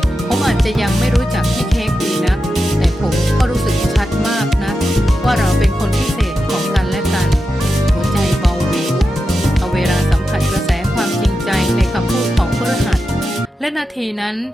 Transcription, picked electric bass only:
X:1
M:4/4
L:1/16
Q:"Swing 16ths" 1/4=107
K:Cm
V:1 name="Picked electric bass" clef=bass
E,, z G,, B,,, z E,, B,,,4 z3 B,,, z2 | _D,, z F,, A,,, z D,, A,,,4 z3 A,,, z2 | _D,, z F,, A,,, z D,, A,,,4 z3 A,,, z2 | C,, z F,, G,,, z C,, G,,,4 z3 G,,, z2 |
C,, z F,, G,,, z C,, G,,,4 z3 G,,, z2 | B,,, z D,, B,, z B,,, B,,4 z3 F,,, z2 |]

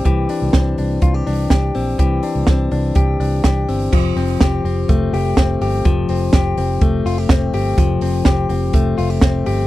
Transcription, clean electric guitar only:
X:1
M:4/4
L:1/16
Q:1/4=124
K:F
V:1 name="Clean electric guitar"
[E,CDG]2 D2 C2 D2 F G D2 G2 C2 | [E,G]2 D2 C2 D2 G2 D2 G2 C2 | F,2 C2 G2 C2 A,2 G2 C2 G2 | F,2 C2 G2 C2 A,2 F G C2 G2 |
F,2 C2 G2 C2 A,2 F G C2 G2 |]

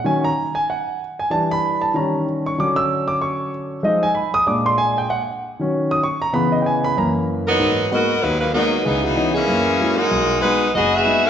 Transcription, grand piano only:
X:1
M:4/4
L:1/8
Q:"Swing" 1/4=191
K:D#phr
V:1 name="Grand piano"
g a2 g f2 z g | =a b2 a ^a2 z c' | =d' e'2 d' c'2 z2 | _e _a _c' _e' =d' =c' g =g |
f z4 d' c' a | b d [=g^g] b a z3 | [K:G#m] z8 | z8 |
z8 |]
V:2 name="Grand piano" clef=bass
[D,F,C] z6 z | [E,=G,=D]4 [^D,G,C]4 | [=D,F,C]8 | [=F,_A,_E] z3 [^A,,G,=D]4 |
z3 [D,F,C]3 z2 | [C,E,B,]4 [F,,E,A,]4 | [K:G#m] G,,2 [G,A,B,F] z D,,2 [G,A,B,F] z | C,,2 [E,B,CD] z [F,,A,]2 [F,G,A,E] z |
B,,,2 [G,B,D] z F,,,2 [G,B,D] z |]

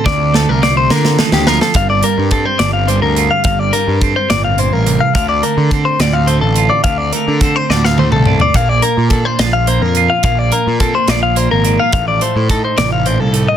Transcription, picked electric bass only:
X:1
M:6/8
L:1/16
Q:3/8=71
K:Gm
V:1 name="Picked electric bass" clef=bass
D,,3 C,,3 D,2 z D,,2 z | G,,,2 z G,,2 z G,,,3 D,,2 z | G,,,2 z G,,2 z G,,,3 A,,,2 z | D,,2 z D,2 z D,,3 A,,,2 z |
D,,2 z D,2 z D,,3 C,,2 z | B,,,2 z B,,2 z B,,,3 F,,2 z | B,,,2 z B,,2 z B,,,3 _A,,,2 z | A,,,2 z A,,2 z A,,,3 C,,2 z |]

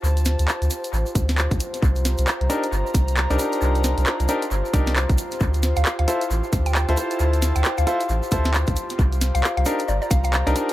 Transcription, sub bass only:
X:1
M:4/4
L:1/16
Q:"Swing 16ths" 1/4=134
K:Dphr
V:1 name="Sub bass" clef=bass
D,,3 D,, z D,, z2 A,,, z D,,3 D,, z2 | C,,3 C,, z C,, z2 G,,, z C,,3 C,, z2 | C,,3 C,, z C,, z2 G,,, z C,,3 C,, z2 | D,,3 D,, z D,, z2 A,,, z D,,3 D,, z2 |
D,,3 D,, z D,, z2 A,,, z D,,3 D,, z2 | C,,3 C,, z C,, z2 G,,, z C,,3 C,, z2 |]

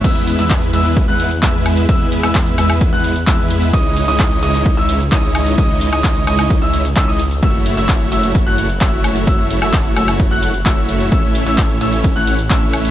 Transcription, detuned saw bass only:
X:1
M:4/4
L:1/16
Q:1/4=130
K:C#m
V:1 name="Detuned saw bass" clef=bass
E,,3 E,,3 E,,3 E,,3 E,,4 | E,,3 E,,3 E,,3 E,,3 E,,4 | C,,3 C,,3 C,,3 C,,3 C,,4 | C,,3 C,,3 C,,3 C,,3 C,, C,,3 |
F,,,3 F,,,3 F,,,3 F,,,3 F,,,4 | F,,,3 F,,,3 F,,,3 F,,,3 F,,,4 | A,,,3 A,,,3 A,,,3 A,,,3 A,,,4 |]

